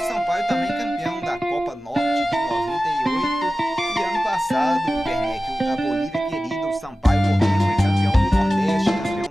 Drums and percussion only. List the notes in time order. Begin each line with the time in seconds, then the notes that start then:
7.05 kick, closed hi-hat, shaker
7.24 snare, closed hi-hat
7.42 snare, closed hi-hat
7.60 snare, closed hi-hat
7.78 closed hi-hat, shaker
7.96 closed hi-hat
8.14 kick, closed hi-hat
8.33 kick, closed hi-hat, shaker
8.51 closed hi-hat
8.69 closed hi-hat, shaker
8.87 snare, closed hi-hat
9.05 snare, closed hi-hat, shaker
9.24 closed hi-hat